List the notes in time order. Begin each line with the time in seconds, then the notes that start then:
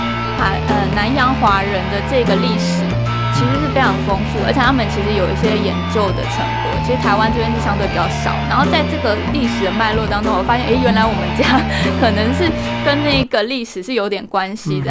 Already playing: A#1 A#2 D3 A3 E4 A4
0.38 D#1 D#2, kick
0.68 snare, crash
0.92 D1 D2, kick
1.46 D1 D2, kick, crash
2.25 F1 F2 A4, snare, crash
2.54 C5
2.79 D5
2.90 A#1 A#2, kick
3.06 A4, crash
3.55 D#1 D#2, kick
3.84 snare, crash
4.09 D1 D2, kick
4.35 snare
4.63 D1 D2, kick, crash
5.42 F1 F2, snare, crash
5.72 D6
5.99 C6
6.08 A#1 A#2, kick
6.23 A5, crash
6.71 D#1 D#2, kick
7.02 snare, crash
7.27 D1 D2, kick
7.53 snare
7.81 D1 D2 G5, kick, crash
8.12 F5
8.37 F5
8.62 F1 F2, snare, crash
8.66 D5
9.26 A#1 A#2, kick
9.44 crash
9.91 D#1 D#2, kick
10.06 C2 C3, kick
10.23 snare, crash
10.46 D1 D2
10.71 F1 F2, kick
10.76 A5
10.86 G1 G2 F5, kick
11.01 D1 D2 G5, kick, crash
11.18 D5
11.29 A5
11.43 F5
11.57 G5
11.70 D5
11.81 F1 F2 D5, snare, crash
12.46 A#1 A#2, kick
12.63 crash
13.10 D#1 D#2, kick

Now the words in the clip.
还呃南洋华人的这个历史。其实是非常丰富，而且他们其实有一些研究的成果。其实台湾这边是相对比较少。然后在这个历史的脉络当中，我发现，哎，原来我们家可能是跟那个历史是有点关系的。